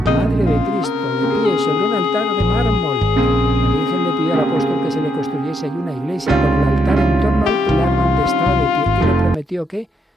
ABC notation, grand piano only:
X:1
M:4/4
L:1/16
Q:"Swing 16ths" 1/4=77
K:Dblyd
V:1 name="Grand piano"
[C,D,B,CA]4- [C,D,B,CA] z [D,B,CGA]6 z4 | [D,B,CA]4- [D,B,CA] z [D,B,CG] [D,B,CA]6 z3 | [E,G,CDF]2 z [E,G,CD_F=F]3 z [E,G,CDF]2 z [E,G,CDF]4 [E,F,=A,CF]2 |]